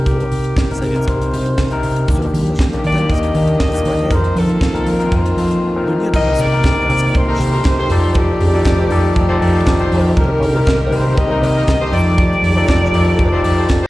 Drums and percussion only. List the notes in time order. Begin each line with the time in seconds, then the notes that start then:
0.06 kick, closed hi-hat
0.20 closed hi-hat
0.32 open hi-hat
0.44 closed hi-hat
0.57 kick, snare
0.71 closed hi-hat
0.82 open hi-hat
0.96 closed hi-hat
1.08 kick, closed hi-hat
1.21 closed hi-hat
1.34 open hi-hat
1.46 closed hi-hat
1.58 kick, snare
1.71 closed hi-hat
1.83 open hi-hat
1.96 closed hi-hat
2.08 kick, closed hi-hat
2.22 closed hi-hat
2.34 open hi-hat
2.47 closed hi-hat
2.59 kick, snare
2.73 closed hi-hat
2.84 open hi-hat
2.98 closed hi-hat
3.09 kick, closed hi-hat
3.23 closed hi-hat
3.35 open hi-hat
3.47 closed hi-hat
3.60 kick, snare
3.73 closed hi-hat
3.85 open hi-hat
3.99 closed hi-hat
4.11 kick, closed hi-hat
4.24 closed hi-hat
4.36 open hi-hat
4.49 closed hi-hat
4.61 kick, snare
4.75 closed hi-hat
4.86 open hi-hat
5.00 closed hi-hat
5.12 kick, closed hi-hat
5.26 closed hi-hat
5.38 open hi-hat
5.51 closed hi-hat
6.14 kick, crash
6.40 open hi-hat
6.64 kick, snare, closed hi-hat
6.90 open hi-hat
7.15 kick, closed hi-hat
7.40 open hi-hat
7.64 kick, snare, closed hi-hat
7.90 open hi-hat
8.14 kick, closed hi-hat
8.41 open hi-hat
8.65 kick, snare, closed hi-hat
8.90 open hi-hat
9.16 kick, closed hi-hat
9.42 open hi-hat
9.66 kick, snare, closed hi-hat
9.92 open hi-hat
10.17 kick, closed hi-hat
10.43 open hi-hat
10.67 kick, snare, closed hi-hat
10.92 open hi-hat
11.17 kick, closed hi-hat
11.43 open hi-hat
11.68 kick, snare, closed hi-hat
11.93 open hi-hat
12.18 kick, closed hi-hat
12.44 open hi-hat
12.68 kick, snare, closed hi-hat
12.94 open hi-hat
13.19 kick, closed hi-hat
13.44 open hi-hat
13.69 kick, snare, closed hi-hat